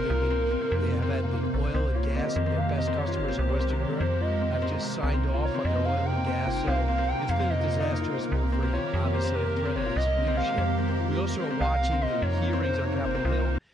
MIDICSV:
0, 0, Header, 1, 6, 480
1, 0, Start_track
1, 0, Tempo, 410959
1, 114, Time_signature, 4, 2, 24, 8
1, 15868, End_track
2, 0, Start_track
2, 0, Title_t, "Soft synth lead"
2, 0, Program_c, 0, 80
2, 0, Note_on_c, 0, 70, 91
2, 1507, Note_off_c, 0, 70, 0
2, 2038, Note_on_c, 0, 72, 96
2, 2277, Note_on_c, 0, 73, 91
2, 2294, Note_off_c, 0, 72, 0
2, 2516, Note_on_c, 0, 75, 104
2, 2534, Note_off_c, 0, 73, 0
2, 3000, Note_on_c, 0, 77, 116
2, 3018, Note_off_c, 0, 75, 0
2, 3232, Note_off_c, 0, 77, 0
2, 3239, Note_on_c, 0, 75, 102
2, 3481, Note_on_c, 0, 73, 107
2, 3498, Note_off_c, 0, 75, 0
2, 3959, Note_on_c, 0, 72, 97
2, 3977, Note_off_c, 0, 73, 0
2, 4437, Note_on_c, 0, 73, 91
2, 4455, Note_off_c, 0, 72, 0
2, 4670, Note_off_c, 0, 73, 0
2, 4677, Note_on_c, 0, 72, 89
2, 4917, Note_on_c, 0, 75, 93
2, 4934, Note_off_c, 0, 72, 0
2, 5636, Note_off_c, 0, 75, 0
2, 6356, Note_on_c, 0, 73, 94
2, 6597, Note_on_c, 0, 75, 95
2, 6615, Note_off_c, 0, 73, 0
2, 6829, Note_off_c, 0, 75, 0
2, 6836, Note_on_c, 0, 77, 109
2, 7072, Note_on_c, 0, 79, 113
2, 7090, Note_off_c, 0, 77, 0
2, 7794, Note_on_c, 0, 77, 105
2, 7811, Note_off_c, 0, 79, 0
2, 8028, Note_off_c, 0, 77, 0
2, 8035, Note_on_c, 0, 77, 102
2, 8273, Note_on_c, 0, 79, 102
2, 8291, Note_off_c, 0, 77, 0
2, 8513, Note_on_c, 0, 77, 94
2, 8530, Note_off_c, 0, 79, 0
2, 8755, Note_on_c, 0, 75, 85
2, 8772, Note_off_c, 0, 77, 0
2, 9235, Note_off_c, 0, 75, 0
2, 10195, Note_on_c, 0, 73, 93
2, 10679, Note_on_c, 0, 72, 98
2, 10697, Note_off_c, 0, 73, 0
2, 10918, Note_on_c, 0, 70, 93
2, 10935, Note_off_c, 0, 72, 0
2, 11391, Note_off_c, 0, 70, 0
2, 11398, Note_on_c, 0, 73, 99
2, 11638, Note_on_c, 0, 75, 110
2, 11655, Note_off_c, 0, 73, 0
2, 12107, Note_off_c, 0, 75, 0
2, 12114, Note_on_c, 0, 77, 103
2, 12561, Note_off_c, 0, 77, 0
2, 13553, Note_on_c, 0, 77, 117
2, 14033, Note_on_c, 0, 75, 104
2, 14051, Note_off_c, 0, 77, 0
2, 14275, Note_on_c, 0, 73, 103
2, 14292, Note_off_c, 0, 75, 0
2, 14743, Note_off_c, 0, 73, 0
2, 14750, Note_on_c, 0, 72, 92
2, 14989, Note_on_c, 0, 73, 94
2, 15007, Note_off_c, 0, 72, 0
2, 15231, Note_on_c, 0, 72, 88
2, 15248, Note_off_c, 0, 73, 0
2, 15868, Note_off_c, 0, 72, 0
2, 15868, End_track
3, 0, Start_track
3, 0, Title_t, "Synth texture"
3, 0, Program_c, 1, 99
3, 0, Note_on_c, 1, 58, 88
3, 0, Note_on_c, 1, 84, 82
3, 2025, Note_off_c, 1, 58, 0
3, 2038, Note_on_c, 1, 70, 87
3, 2039, Note_on_c, 1, 58, 85
3, 2045, Note_off_c, 1, 84, 0
3, 15868, Note_off_c, 1, 58, 0
3, 15868, Note_off_c, 1, 70, 0
3, 15868, End_track
4, 0, Start_track
4, 0, Title_t, "Felt piano"
4, 0, Program_c, 2, 0
4, 0, Control_c, 2, 64, 127
4, 0, Note_on_c, 2, 48, 76
4, 0, Note_on_c, 2, 60, 103
4, 0, Note_on_c, 2, 65, 79
4, 115, Note_off_c, 2, 65, 0
4, 115, Note_on_c, 2, 65, 82
4, 218, Note_off_c, 2, 65, 0
4, 355, Note_off_c, 2, 60, 0
4, 355, Note_on_c, 2, 60, 105
4, 469, Note_off_c, 2, 60, 0
4, 595, Note_on_c, 2, 60, 100
4, 657, Note_off_c, 2, 60, 0
4, 715, Note_on_c, 2, 60, 103
4, 777, Note_off_c, 2, 60, 0
4, 835, Note_off_c, 2, 48, 0
4, 835, Note_on_c, 2, 48, 73
4, 938, Note_off_c, 2, 48, 0
4, 1075, Note_on_c, 2, 60, 81
4, 1137, Note_off_c, 2, 60, 0
4, 1194, Note_on_c, 2, 60, 108
4, 1298, Note_off_c, 2, 60, 0
4, 1434, Note_on_c, 2, 58, 72
4, 1536, Note_off_c, 2, 58, 0
4, 1553, Note_on_c, 2, 58, 85
4, 1658, Note_off_c, 2, 58, 0
4, 1673, Note_on_c, 2, 60, 80
4, 1777, Note_off_c, 2, 60, 0
4, 1913, Note_on_c, 2, 72, 77
4, 2017, Note_off_c, 2, 72, 0
4, 2033, Note_on_c, 2, 60, 104
4, 2049, Control_c, 2, 64, 0
4, 2137, Note_off_c, 2, 60, 0
4, 2243, Control_c, 2, 64, 127
4, 2275, Note_on_c, 2, 65, 78
4, 2378, Note_off_c, 2, 65, 0
4, 2514, Note_on_c, 2, 60, 97
4, 2616, Note_off_c, 2, 60, 0
4, 2634, Note_on_c, 2, 60, 76
4, 2736, Note_off_c, 2, 60, 0
4, 2754, Note_on_c, 2, 60, 97
4, 2816, Note_off_c, 2, 60, 0
4, 2874, Note_on_c, 2, 60, 98
4, 2936, Note_off_c, 2, 60, 0
4, 2994, Note_on_c, 2, 48, 81
4, 3098, Note_off_c, 2, 48, 0
4, 3234, Note_on_c, 2, 60, 76
4, 3297, Note_off_c, 2, 60, 0
4, 3354, Note_on_c, 2, 60, 104
4, 3458, Note_off_c, 2, 60, 0
4, 3594, Note_on_c, 2, 65, 81
4, 3698, Note_off_c, 2, 65, 0
4, 3835, Note_on_c, 2, 60, 103
4, 3937, Note_off_c, 2, 60, 0
4, 3954, Note_on_c, 2, 60, 84
4, 3972, Control_c, 2, 64, 0
4, 4057, Note_off_c, 2, 60, 0
4, 4074, Note_on_c, 2, 60, 98
4, 4136, Note_off_c, 2, 60, 0
4, 4156, Control_c, 2, 64, 127
4, 4194, Note_on_c, 2, 60, 98
4, 4256, Note_off_c, 2, 60, 0
4, 4313, Note_on_c, 2, 48, 79
4, 4418, Note_off_c, 2, 48, 0
4, 4553, Note_on_c, 2, 60, 78
4, 4616, Note_off_c, 2, 60, 0
4, 4673, Note_on_c, 2, 60, 96
4, 4778, Note_off_c, 2, 60, 0
4, 4914, Note_on_c, 2, 65, 78
4, 5018, Note_off_c, 2, 65, 0
4, 5153, Note_on_c, 2, 60, 95
4, 5256, Note_off_c, 2, 60, 0
4, 5274, Note_on_c, 2, 60, 77
4, 5377, Note_off_c, 2, 60, 0
4, 5394, Note_on_c, 2, 60, 110
4, 5457, Note_off_c, 2, 60, 0
4, 5514, Note_on_c, 2, 60, 99
4, 5576, Note_off_c, 2, 60, 0
4, 5634, Note_on_c, 2, 48, 79
4, 5738, Note_off_c, 2, 48, 0
4, 5875, Note_on_c, 2, 60, 88
4, 5888, Control_c, 2, 64, 0
4, 5937, Note_off_c, 2, 60, 0
4, 5994, Note_on_c, 2, 60, 100
4, 6098, Note_off_c, 2, 60, 0
4, 6129, Control_c, 2, 64, 127
4, 6234, Note_on_c, 2, 65, 77
4, 6338, Note_off_c, 2, 65, 0
4, 6474, Note_on_c, 2, 60, 96
4, 6578, Note_off_c, 2, 60, 0
4, 6595, Note_on_c, 2, 60, 77
4, 6698, Note_off_c, 2, 60, 0
4, 6715, Note_on_c, 2, 60, 101
4, 6777, Note_off_c, 2, 60, 0
4, 6834, Note_on_c, 2, 60, 100
4, 6896, Note_off_c, 2, 60, 0
4, 6955, Note_on_c, 2, 48, 80
4, 7059, Note_off_c, 2, 48, 0
4, 7194, Note_on_c, 2, 60, 79
4, 7257, Note_off_c, 2, 60, 0
4, 7315, Note_on_c, 2, 60, 105
4, 7419, Note_off_c, 2, 60, 0
4, 7554, Note_on_c, 2, 65, 79
4, 7658, Note_off_c, 2, 65, 0
4, 7794, Note_on_c, 2, 60, 107
4, 7896, Note_off_c, 2, 60, 0
4, 7914, Note_on_c, 2, 60, 75
4, 8017, Note_off_c, 2, 60, 0
4, 8034, Note_on_c, 2, 60, 98
4, 8097, Note_off_c, 2, 60, 0
4, 8154, Note_on_c, 2, 60, 107
4, 8217, Note_off_c, 2, 60, 0
4, 8275, Note_on_c, 2, 48, 83
4, 8378, Note_off_c, 2, 48, 0
4, 8515, Note_on_c, 2, 60, 75
4, 8577, Note_off_c, 2, 60, 0
4, 8635, Note_on_c, 2, 60, 102
4, 8739, Note_off_c, 2, 60, 0
4, 8876, Note_on_c, 2, 65, 78
4, 8979, Note_off_c, 2, 65, 0
4, 9115, Note_on_c, 2, 63, 102
4, 9177, Note_off_c, 2, 63, 0
4, 9235, Note_on_c, 2, 58, 84
4, 9297, Note_off_c, 2, 58, 0
4, 9355, Note_on_c, 2, 65, 80
4, 9458, Note_off_c, 2, 65, 0
4, 9475, Note_on_c, 2, 72, 78
4, 9579, Note_off_c, 2, 72, 0
4, 9595, Note_on_c, 2, 58, 74
4, 9698, Note_off_c, 2, 58, 0
4, 9727, Control_c, 2, 64, 0
4, 9834, Note_on_c, 2, 60, 76
4, 9896, Note_off_c, 2, 60, 0
4, 9953, Note_on_c, 2, 60, 98
4, 9962, Control_c, 2, 64, 127
4, 10056, Note_off_c, 2, 60, 0
4, 10074, Note_on_c, 2, 60, 102
4, 10188, Note_off_c, 2, 60, 0
4, 10195, Note_on_c, 2, 65, 80
4, 10298, Note_off_c, 2, 65, 0
4, 10555, Note_on_c, 2, 60, 75
4, 10658, Note_off_c, 2, 60, 0
4, 10675, Note_on_c, 2, 60, 99
4, 10737, Note_off_c, 2, 60, 0
4, 10794, Note_on_c, 2, 60, 105
4, 10857, Note_off_c, 2, 60, 0
4, 10914, Note_on_c, 2, 48, 75
4, 11018, Note_off_c, 2, 48, 0
4, 11154, Note_on_c, 2, 60, 84
4, 11217, Note_off_c, 2, 60, 0
4, 11275, Note_on_c, 2, 60, 102
4, 11378, Note_off_c, 2, 60, 0
4, 11395, Note_on_c, 2, 60, 99
4, 11509, Note_off_c, 2, 60, 0
4, 11514, Note_on_c, 2, 65, 78
4, 11618, Note_off_c, 2, 65, 0
4, 11652, Control_c, 2, 64, 0
4, 11832, Control_c, 2, 64, 127
4, 11873, Note_on_c, 2, 60, 75
4, 11976, Note_off_c, 2, 60, 0
4, 11994, Note_on_c, 2, 60, 109
4, 12056, Note_off_c, 2, 60, 0
4, 12115, Note_on_c, 2, 60, 98
4, 12177, Note_off_c, 2, 60, 0
4, 12234, Note_on_c, 2, 48, 73
4, 12338, Note_off_c, 2, 48, 0
4, 12474, Note_on_c, 2, 60, 77
4, 12536, Note_off_c, 2, 60, 0
4, 12594, Note_on_c, 2, 60, 100
4, 12696, Note_off_c, 2, 60, 0
4, 12714, Note_on_c, 2, 60, 106
4, 12828, Note_off_c, 2, 60, 0
4, 12835, Note_on_c, 2, 65, 78
4, 12939, Note_off_c, 2, 65, 0
4, 13195, Note_on_c, 2, 60, 80
4, 13298, Note_off_c, 2, 60, 0
4, 13315, Note_on_c, 2, 60, 100
4, 13377, Note_off_c, 2, 60, 0
4, 13436, Note_on_c, 2, 60, 104
4, 13498, Note_off_c, 2, 60, 0
4, 13556, Note_on_c, 2, 48, 88
4, 13570, Control_c, 2, 64, 0
4, 13659, Note_off_c, 2, 48, 0
4, 13786, Control_c, 2, 64, 127
4, 13795, Note_on_c, 2, 60, 75
4, 13857, Note_off_c, 2, 60, 0
4, 13915, Note_on_c, 2, 60, 104
4, 14018, Note_off_c, 2, 60, 0
4, 14035, Note_on_c, 2, 60, 102
4, 14149, Note_off_c, 2, 60, 0
4, 14155, Note_on_c, 2, 65, 76
4, 14258, Note_off_c, 2, 65, 0
4, 14515, Note_on_c, 2, 60, 79
4, 14618, Note_off_c, 2, 60, 0
4, 14635, Note_on_c, 2, 60, 110
4, 14697, Note_off_c, 2, 60, 0
4, 14756, Note_on_c, 2, 60, 99
4, 14817, Note_off_c, 2, 60, 0
4, 14875, Note_on_c, 2, 48, 77
4, 14979, Note_off_c, 2, 48, 0
4, 15115, Note_on_c, 2, 60, 79
4, 15177, Note_off_c, 2, 60, 0
4, 15235, Note_on_c, 2, 60, 100
4, 15337, Note_off_c, 2, 60, 0
4, 15355, Note_on_c, 2, 60, 107
4, 15469, Note_off_c, 2, 60, 0
4, 15475, Note_on_c, 2, 65, 91
4, 15578, Note_off_c, 2, 65, 0
4, 15868, End_track
5, 0, Start_track
5, 0, Title_t, "Analog synth pad"
5, 0, Program_c, 3, 89
5, 0, Note_on_c, 3, 48, 81
5, 0, Note_on_c, 3, 58, 77
5, 0, Note_on_c, 3, 63, 90
5, 1997, Note_off_c, 3, 48, 0
5, 1997, Note_off_c, 3, 63, 0
5, 2038, Note_on_c, 3, 51, 86
5, 2038, Note_on_c, 3, 67, 97
5, 3908, Note_off_c, 3, 58, 0
5, 3937, Note_off_c, 3, 51, 0
5, 3957, Note_on_c, 3, 56, 74
5, 3958, Note_on_c, 3, 51, 85
5, 5838, Note_off_c, 3, 67, 0
5, 5856, Note_off_c, 3, 56, 0
5, 5857, Note_off_c, 3, 51, 0
5, 5877, Note_on_c, 3, 58, 78
5, 5877, Note_on_c, 3, 63, 93
5, 5878, Note_on_c, 3, 48, 89
5, 9677, Note_off_c, 3, 63, 0
5, 9678, Note_off_c, 3, 48, 0
5, 9714, Note_on_c, 3, 51, 88
5, 9714, Note_on_c, 3, 67, 92
5, 11589, Note_off_c, 3, 58, 0
5, 11615, Note_off_c, 3, 67, 0
5, 11635, Note_on_c, 3, 67, 97
5, 11636, Note_on_c, 3, 56, 79
5, 13516, Note_off_c, 3, 51, 0
5, 13536, Note_off_c, 3, 56, 0
5, 13536, Note_off_c, 3, 67, 0
5, 13551, Note_on_c, 3, 48, 83
5, 13552, Note_on_c, 3, 63, 96
5, 13553, Note_on_c, 3, 58, 76
5, 15868, Note_off_c, 3, 48, 0
5, 15868, Note_off_c, 3, 58, 0
5, 15868, Note_off_c, 3, 63, 0
5, 15868, End_track
6, 0, Start_track
6, 0, Title_t, "FM bass"
6, 0, Program_c, 4, 39
6, 115, Note_on_c, 4, 36, 98
6, 660, Note_off_c, 4, 36, 0
6, 836, Note_on_c, 4, 41, 106
6, 1740, Note_off_c, 4, 41, 0
6, 1797, Note_on_c, 4, 34, 82
6, 1967, Note_off_c, 4, 34, 0
6, 2036, Note_on_c, 4, 36, 102
6, 2580, Note_off_c, 4, 36, 0
6, 2756, Note_on_c, 4, 41, 99
6, 3716, Note_on_c, 4, 31, 107
6, 3733, Note_off_c, 4, 41, 0
6, 3886, Note_off_c, 4, 31, 0
6, 3956, Note_on_c, 4, 36, 98
6, 4500, Note_off_c, 4, 36, 0
6, 4677, Note_on_c, 4, 41, 103
6, 5581, Note_off_c, 4, 41, 0
6, 5876, Note_on_c, 4, 36, 102
6, 6420, Note_off_c, 4, 36, 0
6, 6595, Note_on_c, 4, 41, 102
6, 7555, Note_on_c, 4, 31, 106
6, 7572, Note_off_c, 4, 41, 0
6, 7726, Note_off_c, 4, 31, 0
6, 7795, Note_on_c, 4, 36, 104
6, 8340, Note_off_c, 4, 36, 0
6, 8514, Note_on_c, 4, 41, 100
6, 9419, Note_off_c, 4, 41, 0
6, 9716, Note_on_c, 4, 36, 105
6, 10260, Note_off_c, 4, 36, 0
6, 10437, Note_on_c, 4, 41, 101
6, 11396, Note_on_c, 4, 31, 105
6, 11413, Note_off_c, 4, 41, 0
6, 11566, Note_off_c, 4, 31, 0
6, 11634, Note_on_c, 4, 36, 106
6, 12179, Note_off_c, 4, 36, 0
6, 12355, Note_on_c, 4, 41, 107
6, 13260, Note_off_c, 4, 41, 0
6, 13554, Note_on_c, 4, 36, 105
6, 14100, Note_off_c, 4, 36, 0
6, 14274, Note_on_c, 4, 41, 106
6, 15233, Note_on_c, 4, 31, 107
6, 15251, Note_off_c, 4, 41, 0
6, 15405, Note_off_c, 4, 31, 0
6, 15473, Note_on_c, 4, 36, 105
6, 15868, Note_off_c, 4, 36, 0
6, 15868, End_track
0, 0, End_of_file